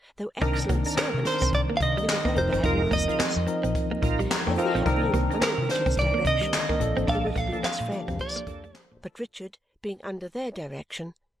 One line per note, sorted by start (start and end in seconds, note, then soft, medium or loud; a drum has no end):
0.41 0.64 C2 loud
0.41 0.98 D#3 loud
0.41 0.99 C4 medium
0.41 0.60 D4 medium
0.41 0.99 D4 medium
0.41 0.60 D#4 medium
0.41 0.56 D#4 medium
0.41 0.60 A#4 loud
0.41 0.99 A#4 loud
0.41 kick loud
0.41 closed hi-hat medium
0.69 0.83 C2 loud
0.69 0.84 A#3 medium
0.69 kick medium
0.69 closed hi-hat medium
0.86 0.99 D4 medium
0.86 1.00 D#4 medium
0.86 1.00 A#4 medium
0.86 muted clean electric guitar stroke soft
0.86 closed hi-hat soft
0.97 1.11 C4 medium
0.97 1.27 A#4 medium
0.97 muted fingered electric bass stroke soft
0.97 snare loud
0.97 clap medium
0.97 closed hi-hat medium
1.14 1.23 C3 medium
1.25 1.94 D#3 medium
1.25 1.94 C4 medium
1.25 1.94 D4 medium
1.25 1.94 A#4 medium
1.25 1.52 C5 medium
1.25 muted clean electric guitar stroke soft
1.25 snare medium
1.25 closed hi-hat medium
1.42 1.51 C2 medium
1.42 1.51 C4 medium
1.42 kick medium
1.42 closed hi-hat medium
1.53 1.67 C2 medium
1.53 1.60 D5 loud
1.53 kick medium
1.53 closed hi-hat medium
1.70 1.79 A#3 medium
1.77 1.94 C3 medium
1.77 1.81 F5 medium
1.77 muted clean electric guitar stroke soft
1.77 kick loud
1.77 closed hi-hat medium
1.83 2.39 D#5 loud
1.97 2.06 G3 medium
1.97 closed hi-hat medium
2.08 snare loud
2.08 clap loud
2.08 closed hi-hat medium
2.25 2.33 D#3 medium
2.25 2.34 A#3 medium
2.25 2.33 C4 medium
2.25 2.33 D4 medium
2.25 2.33 A#4 medium
2.25 kick loud
2.36 2.50 F1 loud
2.36 3.26 F3 medium
2.36 3.26 C4 medium
2.36 3.27 D#4 medium
2.36 3.27 A#4 medium
2.36 2.65 C5 medium
2.36 muted clean electric guitar stroke soft
2.36 closed hi-hat medium
2.53 2.62 G1 medium
2.53 2.62 C4 medium
2.53 closed hi-hat medium
2.63 2.86 F1 loud
2.63 2.82 D#4 medium
2.63 2.78 D#4 medium
2.63 2.82 F4 medium
2.63 2.82 A#4 loud
2.63 2.93 A#4 medium
2.63 kick loud
2.63 closed hi-hat medium
2.91 3.05 F1 medium
2.91 3.05 A#3 medium
2.91 4.55 D#5 medium
2.91 kick medium
2.91 closed hi-hat medium
3.08 3.22 D#4 medium
3.08 3.22 F4 medium
3.08 3.22 A#4 medium
3.08 muted clean electric guitar stroke soft
3.08 closed hi-hat medium
3.19 3.33 C4 medium
3.19 muted fingered electric bass stroke soft
3.19 snare loud
3.19 clap medium
3.19 closed hi-hat medium
3.36 3.45 F2 medium
3.47 4.16 F3 medium
3.47 4.16 C4 medium
3.47 4.16 D#4 medium
3.47 4.16 A#4 medium
3.47 muted clean electric guitar stroke soft
3.47 closed hi-hat medium
3.63 3.73 A#1 medium
3.63 3.73 C4 medium
3.63 closed hi-hat medium
3.75 kick medium
3.75 closed hi-hat medium
3.91 4.01 A#3 medium
4.02 4.25 A#1 medium
4.02 4.21 D#4 medium
4.02 4.21 F4 medium
4.02 4.21 A#4 medium
4.02 muted clean electric guitar stroke soft
4.02 kick loud
4.02 closed hi-hat medium
4.19 4.29 G3 medium
4.19 closed hi-hat medium
4.31 4.46 A#5 medium
4.31 snare loud
4.31 clap loud
4.31 closed hi-hat medium
4.47 4.56 F2 medium
4.47 4.55 F3 medium
4.47 4.56 A#3 medium
4.47 4.55 C4 medium
4.47 4.55 D#4 medium
4.47 4.55 A4 medium
4.47 4.58 G5 medium
4.57 4.79 F3 loud
4.57 4.79 C4 loud
4.57 4.77 D#4 medium
4.57 4.79 D#4 loud
4.57 4.77 F4 medium
4.57 4.77 A#4 medium
4.57 4.79 A#4 loud
4.57 4.84 F5 medium
4.57 muted clean electric guitar stroke soft
4.57 closed hi-hat medium
4.75 4.84 A#1 medium
4.75 4.84 C4 medium
4.75 closed hi-hat medium
4.85 5.08 C2 loud
4.85 5.43 D#3 loud
4.85 5.43 C4 medium
4.85 5.04 D4 medium
4.85 5.43 D4 medium
4.85 5.04 D#4 medium
4.85 5.00 D#4 medium
4.85 5.05 A#4 loud
4.85 5.43 A#4 loud
4.85 kick loud
4.85 closed hi-hat medium
5.14 5.27 C2 medium
5.14 5.28 A#3 medium
5.14 kick medium
5.14 closed hi-hat medium
5.30 5.44 D4 medium
5.30 5.44 D#4 medium
5.30 5.44 A#4 medium
5.30 muted clean electric guitar stroke soft
5.30 closed hi-hat medium
5.41 5.56 C4 medium
5.41 5.71 A#4 medium
5.41 muted fingered electric bass stroke soft
5.41 snare loud
5.41 clap medium
5.41 closed hi-hat medium
5.58 5.67 C3 medium
5.69 6.38 D#3 medium
5.69 6.38 C4 medium
5.69 6.38 D4 medium
5.69 6.38 A#4 medium
5.69 5.99 C5 medium
5.69 muted clean electric guitar stroke soft
5.69 snare medium
5.69 closed hi-hat medium
5.86 5.95 C2 medium
5.86 5.95 C4 medium
5.86 kick medium
5.86 closed hi-hat medium
5.97 6.11 C2 medium
5.97 6.27 D5 loud
5.97 kick medium
5.97 closed hi-hat medium
6.14 6.23 A#3 medium
6.25 6.38 C3 medium
6.25 7.09 D#5 loud
6.25 muted clean electric guitar stroke soft
6.25 kick loud
6.25 closed hi-hat medium
6.41 6.51 G3 medium
6.41 closed hi-hat medium
6.53 snare loud
6.53 clap loud
6.53 closed hi-hat medium
6.69 6.77 D#3 medium
6.69 6.79 A#3 medium
6.69 6.77 C4 medium
6.69 6.77 D4 medium
6.69 6.78 A#4 medium
6.69 kick medium
6.80 6.94 A#1 loud
6.80 7.70 F3 medium
6.80 7.71 A#3 medium
6.80 7.71 D4 medium
6.80 7.71 A4 medium
6.80 muted clean electric guitar stroke soft
6.80 closed hi-hat medium
6.97 7.06 A1 medium
6.97 7.06 C4 medium
6.97 closed hi-hat soft
7.07 7.31 A#1 loud
7.07 7.27 A#3 medium
7.07 7.22 D4 medium
7.07 7.27 D4 medium
7.07 7.27 A4 loud
7.07 7.26 F5 loud
7.07 kick loud
7.07 closed hi-hat medium
7.26 7.38 D#5 loud
7.36 7.50 A#1 medium
7.36 7.50 A#3 medium
7.36 7.64 F5 loud
7.36 kick medium
7.36 closed hi-hat medium
7.52 7.66 A#3 medium
7.52 7.66 D4 medium
7.52 7.66 A4 medium
7.52 muted clean electric guitar stroke soft
7.52 closed hi-hat soft
7.63 7.78 C4 medium
7.63 8.20 F5 loud
7.63 muted fingered electric bass stroke soft
7.63 snare loud
7.63 clap loud
7.63 closed hi-hat medium
7.80 7.89 A#2 medium
7.91 8.60 F3 medium
7.91 8.60 A#3 medium
7.91 8.60 D4 medium
7.91 8.61 G4 medium
7.91 muted clean electric guitar stroke soft
7.91 closed hi-hat medium
8.08 8.17 F2 medium
8.08 8.17 C4 medium
8.08 kick medium
8.08 closed hi-hat medium
8.19 8.78 D5 medium
8.19 kick medium
8.19 closed hi-hat medium
8.36 8.45 A#3 medium
8.47 8.70 F2 medium
8.47 8.65 A#3 medium
8.47 8.66 D4 medium
8.47 8.66 A4 medium
8.47 muted clean electric guitar stroke soft
8.47 kick loud
8.47 closed hi-hat medium
8.64 8.73 A3 medium
8.64 closed hi-hat medium
8.74 8.99 C5 medium
8.74 snare loud
8.74 clap loud
8.74 closed hi-hat medium
8.91 9.00 A#2 medium
8.91 8.99 F3 medium
8.91 9.01 A#3 medium
8.91 8.99 A#3 medium
8.91 8.99 D4 medium
8.91 9.00 C5 medium
9.02 9.23 F3 loud
9.02 9.21 A#3 medium
9.02 9.24 A#3 medium
9.02 9.21 D4 medium
9.02 9.24 D4 loud
9.02 9.21 A4 medium
9.02 9.24 A4 loud
9.02 muted clean electric guitar stroke soft
9.02 closed hi-hat medium
9.19 9.28 A1 medium
9.19 9.29 C4 medium
9.19 closed hi-hat medium